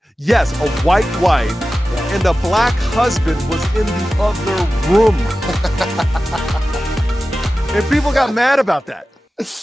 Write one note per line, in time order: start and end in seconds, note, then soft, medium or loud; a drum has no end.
0.30 0.64 A#1 loud
0.30 2.19 A#3 medium
0.30 0.63 C4 medium
0.30 4.08 C4 medium
0.30 0.44 D4 medium
0.30 0.63 D4 medium
0.30 2.19 D4 medium
0.30 0.63 F4 medium
0.30 0.44 F4 medium
0.30 0.63 A#4 medium
0.30 0.44 A#4 medium
0.30 0.44 C5 medium
0.30 0.63 D5 loud
0.30 kick loud
0.30 closed hi-hat medium
0.30 shaker soft
0.42 closed hi-hat soft
0.42 shaker soft
0.54 open hi-hat loud
0.54 shaker medium
0.65 0.88 A#1 medium
0.65 0.78 C4 medium
0.65 0.99 D4 medium
0.65 0.78 D4 medium
0.65 0.99 F4 medium
0.65 0.78 F4 medium
0.65 0.78 A#4 medium
0.65 0.99 A#4 medium
0.65 0.99 C5 loud
0.65 0.78 D5 medium
0.65 closed hi-hat medium
0.65 shaker soft
0.78 kick loud
0.78 clap loud
0.78 closed hi-hat medium
0.78 shaker soft
0.90 1.00 A#1 loud
0.90 0.99 C4 loud
0.90 0.99 D4 medium
0.90 0.99 F4 medium
0.90 0.99 A#4 medium
0.90 0.99 G5 loud
0.90 closed hi-hat soft
0.90 shaker soft
1.01 1.23 A#1 loud
1.01 1.23 C4 medium
1.01 1.22 D4 medium
1.01 1.23 D4 medium
1.01 1.22 F4 medium
1.01 1.23 F4 medium
1.01 1.23 A#4 medium
1.01 1.22 A#4 medium
1.01 1.22 C5 medium
1.01 1.23 D5 medium
1.01 open hi-hat loud
1.01 shaker medium
1.14 closed hi-hat medium
1.14 high woodblock medium
1.14 shaker soft
1.25 1.35 A#1 loud
1.25 1.35 C4 medium
1.25 1.39 D4 medium
1.25 1.35 D4 medium
1.25 1.35 F4 medium
1.25 1.39 F4 medium
1.25 1.35 A#4 medium
1.25 1.39 A#4 medium
1.25 1.40 C5 medium
1.25 1.35 D5 loud
1.25 kick loud
1.25 closed hi-hat medium
1.25 shaker soft
1.37 1.59 A#1 loud
1.37 1.50 C4 loud
1.37 1.50 D4 medium
1.37 1.50 F4 medium
1.37 1.50 A#4 medium
1.37 1.50 D5 loud
1.37 closed hi-hat soft
1.37 shaker soft
1.49 open hi-hat loud
1.49 high woodblock medium
1.49 shaker medium
1.61 1.83 A#1 loud
1.61 1.74 C4 loud
1.61 1.75 D4 loud
1.61 1.74 D4 medium
1.61 1.75 F4 medium
1.61 1.74 F4 medium
1.61 1.74 A#4 loud
1.61 1.75 A#4 medium
1.61 1.75 C5 loud
1.61 1.74 F5 loud
1.61 closed hi-hat medium
1.61 shaker soft
1.73 kick loud
1.73 clap loud
1.73 closed hi-hat medium
1.73 shaker soft
1.85 1.95 A#1 loud
1.85 1.95 C4 medium
1.85 1.95 D4 medium
1.85 1.95 F4 medium
1.85 1.95 A#4 medium
1.85 1.95 D5 medium
1.85 closed hi-hat soft
1.85 shaker soft
1.96 2.19 A#1 medium
1.96 2.18 C4 loud
1.96 2.10 D4 medium
1.96 2.18 D4 medium
1.96 2.11 F4 medium
1.96 2.18 F4 medium
1.96 2.11 A#4 medium
1.96 2.18 A#4 medium
1.96 2.11 C5 medium
1.96 2.18 D5 loud
1.96 open hi-hat loud
1.96 shaker medium
2.09 closed hi-hat medium
2.09 shaker soft
2.20 2.54 F1 loud
2.20 4.09 A3 medium
2.20 2.34 C4 medium
2.20 2.34 F4 medium
2.20 5.98 F4 medium
2.20 2.54 F4 medium
2.20 2.54 A4 loud
2.20 2.35 A4 medium
2.20 2.35 C5 medium
2.20 kick loud
2.20 closed hi-hat medium
2.20 shaker soft
2.33 closed hi-hat soft
2.33 shaker soft
2.45 open hi-hat loud
2.45 shaker medium
2.56 2.78 F1 loud
2.56 2.89 C4 medium
2.56 2.69 C4 medium
2.56 2.89 F4 medium
2.56 2.69 F4 medium
2.56 2.69 A4 medium
2.56 2.90 A4 medium
2.56 2.69 A4 loud
2.56 2.90 C5 loud
2.56 closed hi-hat medium
2.56 shaker soft
2.68 kick loud
2.68 clap loud
2.68 closed hi-hat medium
2.68 shaker soft
2.80 2.90 F1 loud
2.80 2.90 C4 medium
2.80 2.90 F4 medium
2.80 2.89 D5 loud
2.80 2.90 D5 loud
2.80 closed hi-hat soft
2.80 shaker soft
2.92 3.14 F1 loud
2.92 3.12 C4 medium
2.92 3.13 C4 medium
2.92 3.13 F4 medium
2.92 3.12 F4 medium
2.92 3.13 A4 medium
2.92 3.13 C5 medium
2.92 open hi-hat loud
2.92 shaker medium
3.04 closed hi-hat medium
3.04 shaker soft
3.15 3.26 F1 loud
3.15 3.29 C4 medium
3.15 3.25 C4 medium
3.15 3.30 F4 medium
3.15 3.25 F4 medium
3.15 3.25 A4 loud
3.15 3.30 A4 medium
3.15 3.30 C5 medium
3.15 kick loud
3.15 closed hi-hat medium
3.15 shaker soft
3.28 3.49 F1 loud
3.28 3.40 C4 loud
3.28 3.40 F4 medium
3.28 3.40 A4 loud
3.28 closed hi-hat soft
3.28 high woodblock medium
3.28 shaker soft
3.40 open hi-hat loud
3.40 shaker medium
3.51 3.73 F1 loud
3.51 3.65 C4 loud
3.51 3.64 C4 loud
3.51 3.64 F4 loud
3.51 3.65 F4 medium
3.51 3.66 A4 medium
3.51 3.64 C5 loud
3.51 3.66 C5 loud
3.51 closed hi-hat medium
3.51 shaker soft
3.63 kick loud
3.63 clap loud
3.63 closed hi-hat medium
3.63 shaker soft
3.76 3.85 F2 medium
3.76 3.86 C4 medium
3.76 3.86 F4 medium
3.76 3.86 A4 medium
3.76 closed hi-hat soft
3.76 high woodblock medium
3.76 shaker soft
3.87 4.09 F2 loud
3.87 4.01 C4 medium
3.87 4.09 C4 medium
3.87 4.09 F4 medium
3.87 4.01 F4 medium
3.87 4.08 A4 loud
3.87 4.09 A4 loud
3.87 4.01 A4 medium
3.87 4.02 C5 medium
3.87 open hi-hat loud
3.87 shaker medium
3.99 closed hi-hat medium
3.99 shaker soft
4.11 4.45 G1 loud
4.11 6.00 G3 medium
4.11 4.44 G3 medium
4.11 4.44 A#3 medium
4.11 4.25 D4 medium
4.11 6.00 D4 medium
4.11 4.44 D4 medium
4.11 4.44 F4 medium
4.11 4.25 F4 medium
4.11 4.25 G4 medium
4.11 6.00 A#4 medium
4.11 4.44 A#4 loud
4.11 4.25 A#4 medium
4.11 6.00 A5 medium
4.11 kick loud
4.11 closed hi-hat soft
4.11 shaker soft
4.23 closed hi-hat soft
4.23 shaker soft
4.35 open hi-hat loud
4.35 shaker medium
4.46 4.69 G1 loud
4.46 4.59 G3 medium
4.46 4.59 A#3 medium
4.46 4.80 D4 medium
4.46 4.59 D4 medium
4.46 4.59 F4 medium
4.46 4.80 F4 medium
4.46 4.80 G4 medium
4.46 4.59 A#4 medium
4.46 4.59 A#4 loud
4.46 4.80 A#4 loud
4.46 closed hi-hat medium
4.46 shaker soft
4.59 kick loud
4.59 clap loud
4.59 closed hi-hat medium
4.59 shaker soft
4.71 4.80 G1 loud
4.71 4.80 G3 loud
4.71 4.80 A#3 medium
4.71 4.80 D4 medium
4.71 4.80 F4 medium
4.71 4.80 D5 loud
4.71 closed hi-hat soft
4.71 shaker soft
4.82 5.04 G1 loud
4.82 5.04 G3 medium
4.82 5.04 A#3 medium
4.82 5.03 D4 medium
4.82 5.04 D4 medium
4.82 5.03 F4 medium
4.82 5.04 F4 medium
4.82 5.03 G4 medium
4.82 5.04 A#4 medium
4.82 5.03 A#4 medium
4.82 open hi-hat loud
4.82 shaker medium
4.95 closed hi-hat medium
4.95 high woodblock medium
4.95 shaker soft
5.06 5.16 G1 loud
5.06 5.16 G3 medium
5.06 5.16 A#3 medium
5.06 5.20 D4 medium
5.06 5.16 D4 medium
5.06 5.20 F4 medium
5.06 5.16 F4 medium
5.06 5.20 G4 medium
5.06 5.16 A#4 loud
5.06 5.21 A#4 medium
5.06 kick loud
5.06 closed hi-hat medium
5.06 shaker soft
5.18 5.40 G1 loud
5.18 5.31 G3 loud
5.18 5.31 A#3 medium
5.18 5.31 D4 medium
5.18 5.31 F4 medium
5.18 5.31 A#4 loud
5.18 closed hi-hat soft
5.18 shaker soft
5.31 open hi-hat loud
5.31 high woodblock medium
5.31 shaker medium
5.42 5.64 G1 medium
5.42 5.55 G3 loud
5.42 5.55 A#3 medium
5.42 5.56 D4 loud
5.42 5.55 D4 medium
5.42 5.55 F4 loud
5.42 5.56 F4 medium
5.42 5.56 G4 loud
5.42 5.56 A#4 loud
5.42 5.55 C5 loud
5.42 closed hi-hat medium
5.42 shaker soft
5.54 kick loud
5.54 clap loud
5.54 closed hi-hat medium
5.54 shaker soft
5.66 5.76 G2 loud
5.66 5.76 G3 medium
5.66 5.76 A#3 medium
5.66 5.76 D4 medium
5.66 5.76 F4 medium
5.66 5.76 A#4 medium
5.66 closed hi-hat soft
5.66 shaker soft
5.77 6.00 G2 loud
5.77 5.99 G3 medium
5.77 5.99 A#3 medium
5.77 5.91 D4 medium
5.77 5.99 D4 medium
5.77 5.92 F4 medium
5.77 5.99 F4 medium
5.77 5.92 G4 medium
5.77 5.99 A#4 loud
5.77 5.92 A#4 loud
5.77 open hi-hat loud
5.77 shaker medium
5.90 closed hi-hat medium
5.90 shaker soft
6.01 6.35 D#1 loud
6.01 6.15 A#3 medium
6.01 7.90 A#3 medium
6.01 6.35 D#4 medium
6.01 7.90 D#4 medium
6.01 6.15 D#4 medium
6.01 6.35 G4 medium
6.01 7.90 G4 medium
6.01 6.16 G4 medium
6.01 6.35 A#4 medium
6.01 6.35 A#4 loud
6.01 6.16 A#4 medium
6.01 kick loud
6.01 closed hi-hat soft
6.01 shaker soft
6.14 closed hi-hat soft
6.14 shaker soft
6.26 open hi-hat loud
6.26 shaker medium
6.37 6.59 D#1 loud
6.37 6.70 A#3 medium
6.37 6.70 D#4 medium
6.37 6.50 D#4 medium
6.37 6.50 G4 medium
6.37 6.71 G4 medium
6.37 6.50 A#4 medium
6.37 6.71 A#4 loud
6.37 closed hi-hat medium
6.37 shaker soft
6.49 kick loud
6.49 clap loud
6.49 closed hi-hat soft
6.49 shaker soft
6.61 6.71 D#1 loud
6.61 6.70 D#4 medium
6.61 6.70 G4 medium
6.61 6.70 D#5 loud
6.61 closed hi-hat soft
6.61 shaker soft
6.73 6.95 D#1 loud
6.73 6.93 A#3 medium
6.73 6.93 D#4 medium
6.73 6.94 D#4 medium
6.73 6.94 G4 medium
6.73 6.94 A#4 medium
6.73 open hi-hat loud
6.73 shaker medium
6.85 closed hi-hat medium
6.85 shaker soft
6.97 7.07 D#1 loud
6.97 7.10 A#3 medium
6.97 7.06 D#4 medium
6.97 7.11 D#4 medium
6.97 7.06 G4 medium
6.97 7.11 G4 medium
6.97 7.06 A#4 loud
6.97 7.11 A#4 medium
6.97 kick loud
6.97 closed hi-hat medium
6.97 shaker soft
7.09 7.30 D#1 loud
7.09 7.21 D#4 loud
7.09 7.21 G4 medium
7.09 7.21 A#4 loud
7.09 closed hi-hat soft
7.09 high woodblock medium
7.09 shaker soft
7.21 open hi-hat loud
7.21 shaker medium
7.32 7.54 D#1 loud
7.32 7.46 A#3 loud
7.32 7.45 D#4 loud
7.32 7.46 D#4 medium
7.32 7.45 G4 loud
7.32 7.47 G4 medium
7.32 7.47 A#4 loud
7.32 7.45 C5 loud
7.32 closed hi-hat medium
7.32 shaker soft
7.45 kick loud
7.45 clap loud
7.45 closed hi-hat medium
7.45 shaker soft
7.57 7.66 D#1 loud
7.57 7.67 D#4 medium
7.57 7.67 G4 medium
7.57 7.67 A#4 medium
7.57 closed hi-hat soft
7.57 high woodblock medium
7.57 shaker soft
7.68 7.90 D#2 loud
7.68 7.82 A#3 medium
7.68 7.82 D#4 medium
7.68 7.90 D#4 loud
7.68 7.90 G4 medium
7.68 7.82 G4 medium
7.68 7.90 A#4 loud
7.68 7.83 A#4 medium
7.68 open hi-hat loud
7.68 shaker medium
7.80 closed hi-hat medium
7.80 shaker soft
7.90 8.15 A#1 loud
7.90 8.15 A#2 medium
7.90 8.15 A#3 medium
7.90 8.10 C4 medium
7.90 8.15 C4 medium
7.90 8.09 D4 medium
7.90 8.10 D4 medium
7.90 8.15 D4 medium
7.90 8.10 F4 medium
7.90 8.15 F4 medium
7.90 8.10 A#4 medium
7.90 8.11 C5 medium
7.90 8.10 D5 medium
7.90 kick loud
7.90 snare loud
7.90 crash medium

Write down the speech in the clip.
yes, a white wife, Yeah. and the black husband was in the other room. And people got mad about that.